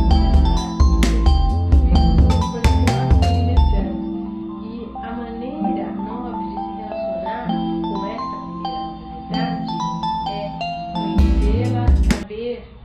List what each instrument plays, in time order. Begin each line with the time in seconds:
Already playing: synth keys G3 A3 C4 E4
0.07 808-style bass F1, synth keys F3 A3, synth bell G5, kick, closed hi-hat
0.12 synth keys C4 E4
0.34 808-style bass F1, kick, closed hi-hat
0.45 synth bell A5
0.57 synth bell B5, closed hi-hat
0.80 808-style bass A1, synth bell C6, kick
1.03 finger snap, snare, closed hi-hat
1.26 808-style bass F1, synth bell G5, kick, closed hi-hat
1.49 808-style bass F2, closed hi-hat
1.72 808-style bass A1, kick, closed hi-hat
1.91 808-style bass F1, synth keys F3 A3, kick, closed hi-hat
1.95 synth keys E3 C4, synth bell G5
2.18 808-style bass F2, kick, closed hi-hat
2.30 synth bell A5, cross-stick, closed hi-hat
2.41 synth bell B5, closed hi-hat
2.64 808-style bass F2, synth bell A5, finger snap, kick, snare
2.88 808-style bass C3, synth bell G5, finger snap, snare, closed hi-hat
3.11 808-style bass F2, kick, closed hi-hat
3.22 synth bell F5, snare
3.34 closed hi-hat
3.57 808-style bass F1, synth bell A5, kick
3.76 synth keys G3 A3, synth bell G5
3.81 synth keys C4 E4
4.14 synth bell A5
4.26 synth bell B5
4.49 synth bell C6
4.95 synth bell G5
5.60 synth keys G3 A3
5.64 synth keys C4 E4, synth bell G5
5.99 synth bell A5
6.10 synth bell B5
6.34 synth bell A5
6.57 synth bell G5
6.92 synth bell E5
7.26 synth bell A5
7.45 synth keys F3 A3
7.49 synth keys C4 E4, synth bell G5
7.84 synth bell A5
7.95 synth bell B5
8.18 synth bell C6
8.65 synth bell G5
9.30 synth keys F3 A3
9.34 synth keys E3 C4, synth bell G5
9.68 synth bell A5
9.80 synth bell B5
10.03 synth bell A5
10.26 synth bell G5
10.61 synth bell F5
10.93 synth keys F3 A3 C4 E4, synth bell A5
11.15 808-style bass A1, synth keys G3 A3, kick, crash
11.20 synth keys C4 E4
11.41 closed hi-hat
11.53 808-style bass A2
11.65 closed hi-hat
11.88 808-style bass A1, kick, closed hi-hat
11.95 closed hi-hat
12.03 closed hi-hat
12.11 finger snap, snare, closed hi-hat